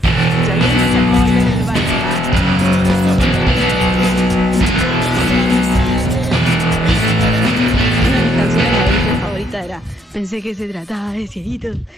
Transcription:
<<
  \new Staff \with { instrumentName = "Overdriven electric guitar" } { \clef bass \time 4/4 \key b \dorian \tempo 4 = 106 <e, b, e>4 <b, fis b>4. <e, b,>8 <e, b, e>4 | <fis, cis fis>4. <e, b, e>8 <b, fis b>2 | <e, b, e>4 <b, fis b>4. <e, b,>8 <e, b, e>4 | <a, e a>4 <e, b, e>8 <a, e a>8 <e, b, e>4 <b, fis b>8 <e, b, e>8 |
r1 | }
  \new Staff \with { instrumentName = "Picked electric bass" } { \clef bass \time 4/4 \key b \dorian e,,4 b,,4. e,,8 e,,4 | fis,,4. e,,8 b,,2 | e,,4 b,,4. e,,8 e,,4 | a,,4 e,,8 a,,8 e,,4 b,,8 e,,8 |
r1 | }
  \new DrumStaff \with { instrumentName = "Drums" } \drummode { \time 4/4 <hho bd>4 <hho sn>4 <hho bd>4 <hho sn>4 | <hho bd>4 <hho sn>8 bd8 <hho bd>4 <hho sn>4 | <cymc bd>4 <hho sn>4 <hho bd>4 <hho sn>4 | <hho bd>4 <hho sn>8 bd8 <hho bd>4 sn16 sn16 <cymc bd>8 |
r4 r4 r4 r4 | }
>>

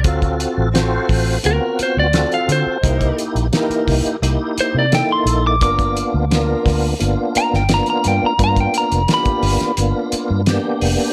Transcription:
<<
  \new Staff \with { instrumentName = "Lead electric guitar" } { \time 4/4 \key d \dorian \tempo 4 = 86 r2 bes'8 c''16 d''8 eis''16 c''8~ | c''8 r2 c''16 d''16 g''16 c'''8 d'''16 | d'''2 r8 ais''16 g''16 ais''16 ais''16 g''16 ais''16 | ais''16 g''16 ais''8 b''2 r4 | }
  \new Staff \with { instrumentName = "Horn section" } { \time 4/4 \key d \dorian <fis c' eis''>8 r8 <c' a'>4 r2 | <e bes' dis''>8 r8 <e bes'>4 r2 | <d' f' ais'>8 r8 <f' ais'>4 r2 | <d' f' ais'>8 r8 <f' g'>4 r2 | }
  \new Staff \with { instrumentName = "Tonewheel organ" } { \time 4/4 \key d \dorian <c' eis' fis' a'>4 <c' eis' fis' c''>4 <b c' eis' fis'>4 <c' eis' fis' a'>4 | <bes dis' e' g'>4 <bes dis' e' g'>4 <bes dis' e' g'>4 <bes dis' e' a'>4 | <ais b d' f'>4 <ais b d' f'>4 <ais b d' f'>4 <ais b d' f'>4 | <ais b d' f'>4 <ais b d' f'>4 <ais b d' f'>4 <ais b d' g'>4 | }
  \new Staff \with { instrumentName = "Fingered electric bass" } { \clef bass \time 4/4 \key d \dorian d,8. a,,8. a,,8 d,16 r8 d,8 r16 d16 r16 | c,8 r16 bes,,16 r8 c,16 r16 c,16 r8 c8 r16 bes,,8 | g,,8. d,8. d,8 g,,16 r8 g,,8 r16 g,16 r16 | g,8 r16 f,,16 r8 g,,16 r16 g,,16 r8 g,8 r16 f,,16 r16 | }
  \new DrumStaff \with { instrumentName = "Drums" } \drummode { \time 4/4 <hh bd>16 <hh bd>16 hh8 <hh sn>8 <hho bd>8 hh8 hh8 <hh sn>16 hh16 hh8 | <hh bd>16 <hh bd>16 hh16 hh16 <hh sn>16 hh16 <hho bd sn>16 hh16 hh8 hh8 <hh sn>8 hh8 | <hh bd>16 <hh bd>16 hh8 <hh sn>8 <hho bd sn>8 hh8 hh16 sn16 <hh sn>16 hh16 <hh sn>8 | <hh bd>16 <hh bd>16 hh16 hh16 <hh sn>16 <hh bd>16 hho16 <hh sn>16 hh8 hh8 <hh sn>8 hho8 | }
>>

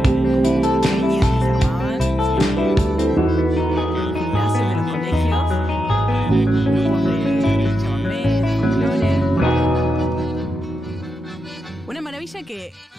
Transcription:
<<
  \new Staff \with { instrumentName = "Clean electric guitar" } { \time 4/4 \key e \major \tempo 4 = 77 <g c' e' a'>16 c'16 e'16 a'16 g16 e'16 a'16 c'8 c'16 e'16 a'16 g16 e'16 a'16 c'16 | e16 b16 dis'16 gis'16 fis16 dis'16 gis'16 b16 e16 b16 dis'16 gis'16 fis16 dis'16 gis'16 b16 | r16 fis16 cis'16 e'16 fis16 cis'16 e'16 fis8 fis16 cis'16 e'16 fis16 cis'16 e'16 fis16 | <e fis b dis' gis'>1 | }
  \new Staff \with { instrumentName = "Reed electric piano" } { \time 4/4 \key e \major << { r2. <d' g'>16 <fis' b'>8 <e' a'>16~ | <e' a'>16 r2. r8. | r1 | r1 | } \\ { <e a c' g'>1 | <e gis dis' fis'>1 | <e a cis' fis'>2. <e a c' cis' fis'>4 | <e gis dis' fis'>1 | } >> }
  \new Staff \with { instrumentName = "Picked electric bass" } { \clef bass \time 4/4 \key e \major c,4. b,,4 c,4 d,8 | e,4. gis,8. r16 e,4 gis,,8 | a,,4. gis,,4 a,,4 fis,,8 | e,,1 | }
  \new DrumStaff \with { instrumentName = "Drums" } \drummode { \time 4/4 <hh bd>8 hh16 hh16 <hh sn>8 <hh bd sn>8 <hh bd>8 hh8 <hh sn>8 <hh bd>16 hh16 | r4 r4 r4 r4 | r4 r4 r4 r4 | r4 r4 r4 r4 | }
>>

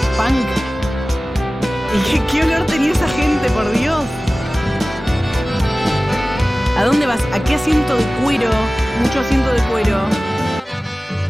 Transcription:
<<
  \new Staff \with { instrumentName = "Trumpet" } { \time 4/4 \key c \lydian \tempo 4 = 113 c''2 r8 g'8 b'4 | a'4 g'8 fis'2 r8 | r2 r8 a'4. | b'4 b'4 fis'8 fis'4. |
a'4 g'4 fis'4 a'4 | }
  \new Staff \with { instrumentName = "Clean electric guitar" } { \time 4/4 \key c \lydian <g e'>8 <b g'>8 <c' a'>4 <e' b'>8 <b g'>4 <c' a'>8 | <b g'>8 <d' b'>8 <b g'>8 <c' a'>8 <b g'>8 <d' b'>8 <d' a'>8 <b g'>8 | <g e'>8 <b g'>8 <e' a'>4 <e' b'>8 <b g'>4 <c' a'>8 | <b fis'>8 <d' b'>8 <b g'>8 <c' a'>8 <b fis'>8 <d' b'>8 <d' a'>8 <b g'>8 |
<g e'>8 <a fis'>8 <c' g'>4 <d' a'>8 <a fis'>4 <c' a'>8 | }
  \new Staff \with { instrumentName = "Overdriven electric guitar" } { \time 4/4 \key c \lydian <c g c' e'>8 <g c' e'>8 <c g c' e'>8 <g c' e'>8 <c g c' e'>8 <g c' e'>8 <c g c' e'>8 <g c' e'>8 | <g, d g b d'>8 <g b d'>8 <d g b d'>8 <g b d'>8 <g, d g b d'>8 <g b d'>8 <d g b d'>8 <g b e'>8 | <e g b e'>8 <g b e'>8 <e g b e'>8 <g b e'>8 <e g b e'>8 <g b e'>8 <e g b e'>8 <g b e'>8 | <b, fis b d'>8 <fis b d'>8 <b, fis b d'>8 <fis b d'>8 <b, fis b d'>8 <fis b d'>8 <b, fis b d'>8 <fis b d'>8 |
<c g c' e'>8 <g c' e'>8 <c g c' e'>8 <g c' e'>8 <d fis a d'>8 <fis a d'>8 <d fis a d'>8 <fis a d'>8 | }
  \new Staff \with { instrumentName = "Double bass" } { \clef bass \time 4/4 \key c \lydian c,8. c,8 r16 c,4 b,,8 b,,8 c,8 | g,,8. fis,,8 r16 g,,4 g,,8 fis,,8 e,,8 | e,,8. fis,,8 r16 e,,4 e,,8 g,,8 fis,,8 | b,,8. a,,8 r16 b,,4 b,,8 a,,8 b,,8 |
c,8. c,8 r16 c,8 d,8 d,8 fis,8 e,8 | }
  \new DrumStaff \with { instrumentName = "Drums" } \drummode { \time 4/4 <hh bd>8 <hh bd>8 <hh sn>8 <hh bd>8 <hh bd>8 <hh bd>8 <hh sn>8 hho8 | <hh bd>8 <hh bd>8 <hh sn>8 <hh bd>8 <hh bd>8 <hh bd>8 <hh sn>8 hh8 | <hh bd>8 <hh bd>8 <hh sn>8 <hh bd>8 <hh bd>8 <hh bd>8 <hh sn>8 hh8 | <hh bd>8 <hh bd>8 <hh sn>8 <hh bd>8 <hh bd>8 <hh bd>8 <hh sn>8 hh8 |
<hh bd>8 <hh bd>8 <hh sn>8 <hh bd>8 <hh bd>8 <hh bd>8 <hh sn>8 hho8 | }
>>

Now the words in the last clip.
punk? ¿Y qué, olor tenía esa gente, por Dios? ¿A dónde vas? ¿A qué asiento de cuero? Mucho asiento de cuero.